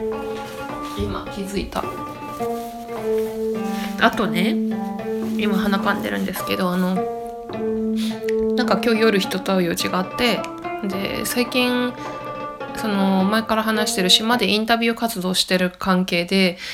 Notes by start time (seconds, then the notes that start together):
0.12 C#4, darbuka tek
0.21 C#4
0.30 C#4
0.36 C#4
0.45 C#4
0.51 C#4
0.58 C#4
0.69 D4, darbuka tek
1.26 C#4
1.83 D4, darbuka dum
1.91 D4
1.97 D4
2.07 D4
2.15 D4
2.22 D4
2.28 D4
2.40 A#3, darbuka ka
2.88 A#3
2.96 A3, darbuka tek
3.26 A3
3.53 G3, darbuka ka
4.04 G3
4.12 A3
4.66 darbuka ka
4.71 G3
4.99 A3
5.22 darbuka dum
5.75 D4
5.79 C#4, darbuka tek
6.36 D4, darbuka tek
6.96 A#3
7.49 darbuka dum
7.53 A3
8.06 darbuka ka
8.10 A3
8.64 darbuka tek
8.68 A#3
8.95 D4
9.21 C#4, darbuka ka
9.80 D4
9.89 D4
9.96 D4
10.04 D4
10.11 D4
10.18 D4
10.25 D4
10.35 E4, darbuka ka
10.64 F4
10.91 D4, darbuka dum
11.00 D4
11.07 D4
11.15 D4
11.21 D4
11.31 D4
11.38 D4
11.46 D4, darbuka tek
11.54 D4
11.59 D4
11.67 D4
11.74 D4
11.81 D4
11.89 D4
11.97 D4
12.05 D4, darbuka tek
12.12 D4
12.21 D4
12.26 D4
12.35 D4
12.40 D4
12.60 C#4
12.68 C#4
12.77 C#4
12.85 C#4
12.92 C#4
13.00 C#4
13.07 C#4
13.19 D4, darbuka dum
13.75 A#3
14.32 A3, darbuka tek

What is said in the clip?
今気づいた。あとね今鼻かんでるんですけどあのなんか今日夜人と会う用事があってで最近その前から話してる島でインタビュー活動してる関係で